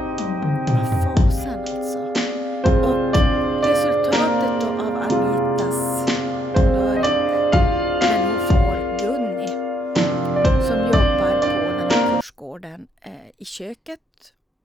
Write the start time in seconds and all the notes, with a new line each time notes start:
Already playing: C4 D#4 G4 C5 D#5 G5
0.18 closed hi-hat, high tom
0.42 mid tom
0.67 closed hi-hat, mid tom
0.92 floor tom
1.16 C4 G#4 D5 F5, kick, closed hi-hat
1.66 closed hi-hat
2.15 snare, closed hi-hat
2.64 C3 G#3 C4 F4 C5, kick, closed hi-hat
3.13 D4 D5, kick, closed hi-hat
3.63 D4 D5, closed hi-hat
4.12 A#3 A#4, snare, closed hi-hat
4.61 closed hi-hat
5.09 C3 G#3 F4, closed hi-hat
5.59 closed hi-hat
6.07 snare, closed hi-hat
6.54 C4 C5, kick, closed hi-hat
6.96 D#5
7.03 D4 D5, closed hi-hat
7.52 F4 F5, kick, closed hi-hat
8.01 F4 F5, snare, closed hi-hat
8.50 A#4 D5, kick, closed hi-hat
8.99 closed hi-hat
9.47 closed hi-hat
9.96 C3 F3 D4, snare, closed hi-hat
10.36 D5
10.44 C4 C5, kick, closed hi-hat
10.93 D4 D5, kick, closed hi-hat
11.42 D4 D5, closed hi-hat
11.90 A#3 A#4, snare, closed hi-hat